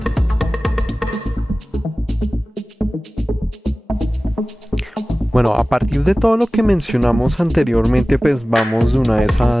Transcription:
0.06 A1, cross-stick, cabasa
0.17 A1, kick, cabasa
0.30 C2 A3, cabasa
0.41 A1 E3, kick, cross-stick, closed hi-hat
0.54 cross-stick, cabasa
0.65 A3, kick, cross-stick, cabasa
0.78 E1, cross-stick, cabasa
0.89 A1, closed hi-hat
1.02 G1 A3, cross-stick, cabasa
1.13 A3, cabasa
1.26 A1, cabasa
1.37 A1
1.50 E1 A3
1.61 cabasa
1.74 C2 A3, cabasa
1.85 E3
1.98 A1
2.09 A1, cabasa
2.22 C2 A3, cabasa
2.33 A1
2.57 A3, cabasa
2.70 cabasa
2.81 A1 A3
2.94 E3
3.05 cabasa
3.18 A1, cabasa
3.29 A1 A3
3.42 E1
3.53 cabasa
3.66 C2 A3, cabasa
3.90 A1 A3
4.01 A1 E3, cabasa
4.14 C2, cabasa
4.25 A1
4.38 A3
4.49 cabasa
4.62 cabasa
4.73 A1 A3
4.97 A3, cabasa
5.10 A1 E3, cabasa
5.21 A1
5.34 E1
5.45 A3, cabasa
5.58 C2, cabasa
5.82 A1 A3
5.93 A1, cabasa
6.06 C2 A3, cabasa
6.17 A1 E3
6.41 cabasa
6.54 A3, cabasa
6.65 A1
6.89 A3, cabasa
7.02 A1, cabasa
7.13 A1 A3
7.26 E1 E3
7.37 cabasa
7.50 C2, cabasa
7.61 A3
7.74 A1
7.85 A1, cabasa
7.98 C2 A3, cabasa
8.09 A1
8.22 A3
8.57 clap
8.81 A3, kick, cabasa
8.94 A1, cabasa
9.05 A1, closed hi-hat
9.18 E1 A3
9.29 kick, cross-stick, cabasa
9.42 C2 A3, cabasa

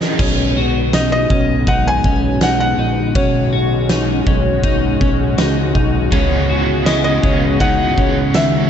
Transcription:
Already playing: E3 F#3 C#4 D#4 E4 G#4 A#4 D#5
0.01 snare
0.19 B1 G#3 B3 C#4 F#4, kick, crash
0.57 F#4
0.93 D#4 D#5, snare, ride, tambourine
1.12 D#5
1.30 B1 C#4, kick
1.67 D#4 F#5, kick, ride
1.88 G#5
2.04 B1 C#4, kick
2.41 D#4 F#5, snare, ride, tambourine
2.60 F#5
2.78 A#1 D#4
3.15 B1 C#4 C#5, kick, ride
3.53 F#4
3.89 D#4, snare, ride, tambourine
4.27 B1 C#4, kick
4.64 D#4, kick, ride
5.00 B1 C#4, kick
5.38 C#2 D#4, snare, ride, tambourine
5.75 B1 D#4, kick
6.11 C#2 C#3 G#3 B3 C#4 E4 G#4 D#5, kick, ride
6.47 B3 E4 F#4 G#4 D#5
6.86 C#3 G#3 B3 E4 G#4 D#5, snare, ride, tambourine
7.04 D#5
7.22 C#2 B3 C#4 E4 G#4 D#5, kick
7.59 B3 D#4 E4 G#4 D#5 F#5, kick, ride
7.96 C#2 B3 C#4 E4 G#4 D#5, kick
8.33 C#3 D#3 G#3 B3 G#4 E5, snare, ride, tambourine

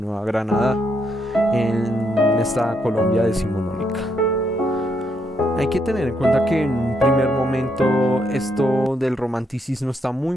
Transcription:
0.51 C#2 G#4
1.35 G#3 E5
2.17 C#4 E4 D#5
2.97 F#2 C#5
3.78 A3
4.18 A4
4.58 C#4 F#4
5.39 E2 G#4
6.23 G#3 E5
7.01 C#4 G#4 C#5
7.80 G#2 C5
8.58 G#3

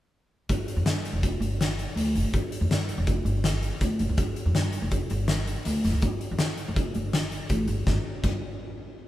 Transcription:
0.49 G1, kick, closed hi-hat
0.68 closed hi-hat
0.76 F2
0.85 G2, snare, closed hi-hat
1.05 closed hi-hat
1.13 F1
1.23 kick, closed hi-hat
1.40 G1, closed hi-hat
1.61 snare, closed hi-hat
1.79 closed hi-hat
1.96 D2, closed hi-hat
2.15 G1, closed hi-hat
2.24 D2
2.33 G1, kick, closed hi-hat
2.52 closed hi-hat
2.61 F2
2.70 G2, snare, closed hi-hat
2.89 closed hi-hat
2.98 F1
3.07 kick, closed hi-hat
3.25 G1, closed hi-hat
3.44 snare, closed hi-hat
3.63 closed hi-hat
3.81 D2, kick, snare, closed hi-hat
3.99 G1, closed hi-hat
4.09 D2
4.17 G1, kick, closed hi-hat
4.36 closed hi-hat
4.45 F2
4.55 G2, snare, closed hi-hat
4.72 closed hi-hat
4.82 F1
4.91 kick, closed hi-hat
5.10 G1, closed hi-hat
5.28 snare, closed hi-hat
5.47 closed hi-hat
5.65 D2, closed hi-hat
5.84 G1, snare, closed hi-hat
5.94 D2
6.02 G1, kick, closed hi-hat
6.21 closed hi-hat
6.31 F2
6.39 G2, snare, closed hi-hat
6.57 closed hi-hat
6.68 F1
6.76 kick, closed hi-hat
6.95 G1, closed hi-hat
7.13 snare, closed hi-hat
7.32 closed hi-hat
7.49 A1, kick, closed hi-hat
7.68 G1, closed hi-hat
7.87 G1, kick, snare
8.24 G1, kick, crash

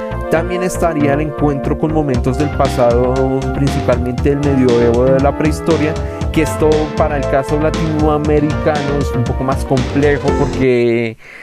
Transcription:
Already playing: C5
0.11 A#1 A#3 F4 D5
0.37 A#1
0.75 A#1
1.00 A#2
1.13 A#1
1.38 A#1
1.64 C2
1.89 G1
2.14 C2 C3 C4 G4 F5, kick, closed hi-hat
2.27 C2
2.40 closed hi-hat, mid tom
2.53 C2
2.65 C2, snare, closed hi-hat
2.91 C2, kick, closed hi-hat
3.03 C2
3.16 C2, closed hi-hat
3.42 C2, closed hi-hat
3.54 C2
3.67 D2, snare, closed hi-hat
3.80 mid tom
3.93 E2, kick, closed hi-hat
4.18 E2 E3 D4 G#4 E5, kick, closed hi-hat
4.43 E2, closed hi-hat, mid tom
4.69 snare, closed hi-hat
4.81 E2
4.94 kick, closed hi-hat
5.07 E3
5.19 E2, kick, closed hi-hat
5.45 E2, kick, closed hi-hat
5.70 F#2, snare, closed hi-hat
5.83 mid tom
5.96 C#2, closed hi-hat
6.21 A1 A3 A4 C5 E5, kick, closed hi-hat
6.34 A1
6.47 closed hi-hat, mid tom
6.59 A1
6.72 A1, snare, closed hi-hat
6.97 A1, kick, closed hi-hat
7.10 A1
7.23 A1, closed hi-hat
7.48 A1, closed hi-hat
7.61 A1
7.74 A#1, snare, closed hi-hat
7.86 mid tom
7.99 C2, kick, closed hi-hat
8.25 A#1 A#3 A#4 D5, kick, closed hi-hat, riser
8.37 mid tom
8.50 A#1, closed hi-hat, mid tom
8.75 snare, closed hi-hat
8.88 A#1, mid tom
9.01 kick, closed hi-hat
9.14 A#2
9.26 A#1, kick, closed hi-hat
9.52 A#1, kick, closed hi-hat
9.77 C2, snare, closed hi-hat
9.90 mid tom
10.03 G1, closed hi-hat
10.28 F1 F3 A3 C4 F4 G4 A4, kick, closed hi-hat, crash, impact
10.41 F1 F3
10.53 A3 C4 F4 A4, closed hi-hat, mid tom

